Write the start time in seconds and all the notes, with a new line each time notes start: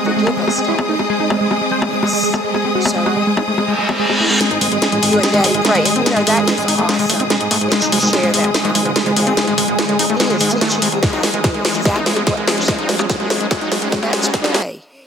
Already playing: G#3 C4 G#4 D#5 D#6
0.06 D#4 F#4
0.16 G#3 A3
0.27 G#3, high bongo
0.37 G#3
0.47 G#3 A3, high bongo
0.58 G#3 C4
0.68 G#3 E4
0.79 G#3, high bongo
0.89 A3 D#4
0.99 G#3, high bongo
1.10 G#3 G#4
1.20 G#3 D#4
1.30 G#3, high bongo
1.41 G#3 G#4
1.51 G#3, high bongo
1.61 G#3
1.72 G#3 C5
1.82 G#3, high bongo
1.92 G#3
2.03 G#3, high bongo
2.13 G#3
2.23 G#3
2.34 G#3 A4, high bongo
2.44 G#3
2.54 G#3 G#4, high bongo
2.65 G#3 C4
2.75 G#3 F#4
2.85 G#3, high bongo
2.96 G#3
3.06 G#3 F#4, high bongo
3.16 G#3
3.27 G#3
3.37 D#4 G#4, high bongo
3.47 G#3 A3
3.58 G#3, high bongo, reverse cymbal
3.68 G#3
3.79 G#3
3.89 G#3, high bongo
3.99 G#3 G#4
4.10 G#3, high bongo
4.20 A3 E4
4.30 G#3
4.41 G#3 G#4, snare, closed hi-hat, riser
4.51 G#1 D#4, closed hi-hat
4.61 G#1 G#3, open hi-hat
4.72 G#1 G#3, closed hi-hat
4.82 G#3, snare, closed hi-hat
4.92 A1 G#3, closed hi-hat
5.03 G#1 G#3, open hi-hat
5.13 G#1 G#3, closed hi-hat
5.23 snare, closed hi-hat
5.34 G#1 G#3, closed hi-hat
5.44 G#1 G#3, open hi-hat
5.54 G#1 G#3, closed hi-hat
5.65 G#3, snare, closed hi-hat
5.75 G#1 G#3, closed hi-hat
5.85 G#1 G#3, open hi-hat
5.96 G#1 C4, closed hi-hat
6.06 G#3, snare, closed hi-hat
6.16 G#1 G#3, closed hi-hat
6.27 G#1 G#3, open hi-hat
6.37 G#1 G#3, closed hi-hat
6.48 G#3, snare, closed hi-hat
6.58 A1 G#3, closed hi-hat
6.68 G#1 D#4, open hi-hat
6.79 G#1 A3, closed hi-hat
6.89 G#3, snare, closed hi-hat
6.99 G#1 G#3, closed hi-hat
7.10 G#1 A3, open hi-hat
7.20 G#1 C4, closed hi-hat
7.30 G#3, snare, closed hi-hat
7.41 G#2, closed hi-hat
7.51 G#2 A3, open hi-hat
7.61 G#2, closed hi-hat
7.72 G#3, snare, closed hi-hat
7.82 G#1 D#4, closed hi-hat
7.92 G#1 G#3, open hi-hat
8.03 G#1 G#3, closed hi-hat
8.13 G#3, snare, closed hi-hat
8.23 A1 G#3, closed hi-hat
8.34 G#1 G#3, open hi-hat
8.44 G#1 G#3, closed hi-hat
8.54 snare, closed hi-hat
8.65 G#1 G#3, closed hi-hat
8.75 G#1 G#3, open hi-hat
8.85 G#1 G#3, closed hi-hat
8.96 G#3, snare, closed hi-hat
9.06 G#1 G#3, closed hi-hat
9.16 G#1 G#3, open hi-hat
9.27 G#1 C4, closed hi-hat
9.37 G#3, snare, closed hi-hat
9.47 G#1 G#3, closed hi-hat
9.58 G#1 G#3, open hi-hat
9.68 G#1 G#3, closed hi-hat
9.79 G#3, snare, closed hi-hat
9.89 A1 G#3, closed hi-hat
9.99 G#1 D#4, open hi-hat
10.10 G#1 A3, closed hi-hat
10.20 G#3, snare, closed hi-hat
10.30 G#1 G#3, closed hi-hat
10.41 G#2 G#3, open hi-hat
10.51 G#1 C4, closed hi-hat
10.61 A3, snare, closed hi-hat
10.72 G#2, closed hi-hat
10.82 C2 G#3, open hi-hat
10.92 C2, closed hi-hat
11.03 G#3 C#4, kick, snare, closed hi-hat
11.13 G#1 D#4, closed hi-hat, high bongo
11.23 G#1 G#3, snare, open hi-hat
11.34 G#1 G#3, closed hi-hat
11.44 G#3, kick, snare, closed hi-hat, high bongo
11.54 A1 G#3, closed hi-hat
11.65 G#1 G#3, snare, open hi-hat, high bongo
11.75 G#1 G#3, closed hi-hat
11.85 G#3, kick, snare, closed hi-hat
11.96 G#1 D#4, closed hi-hat, high bongo
12.06 G#1 G#3, snare, open hi-hat
12.16 G#1 G#3, closed hi-hat, high bongo
12.27 G#3, kick, snare, closed hi-hat
12.37 G#1 G#3, closed hi-hat
12.47 G#1 G#3, snare, open hi-hat, high bongo
12.58 G#1 G#3, closed hi-hat
12.68 G#3, kick, snare, closed hi-hat, high bongo
12.79 G#1 D#4, closed hi-hat
12.89 G#1 G#3, snare, open hi-hat
12.99 G#1 G#3, closed hi-hat, high bongo
13.10 G#3, kick, snare, closed hi-hat
13.20 A1 G#3, closed hi-hat, high bongo
13.30 G#1 G#3, snare, open hi-hat
13.41 G#1 G#3, closed hi-hat
13.51 G#3, kick, snare, closed hi-hat, high bongo
13.61 G#1 D#4, closed hi-hat
13.72 G#1 G#3, snare, open hi-hat, high bongo
13.82 G#1 G#3, closed hi-hat
13.92 G#3, kick, snare, closed hi-hat
14.03 G#2 G#3, closed hi-hat, high bongo
14.13 G#2 G#3, snare, open hi-hat
14.23 G#2 G#3, closed hi-hat, high bongo
14.34 G#3, kick, snare, closed hi-hat
14.44 G#1 D#4, snare, closed hi-hat
14.54 G#1 G#3, snare, open hi-hat, high bongo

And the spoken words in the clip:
forgive us, don't we? Yeah. Yes. So when Me and Daddy pray. You and Daddy pray, and you know that is awesome that you share that time with your daddy. He is teaching you how to do exactly what you're supposed to do, and that's pray.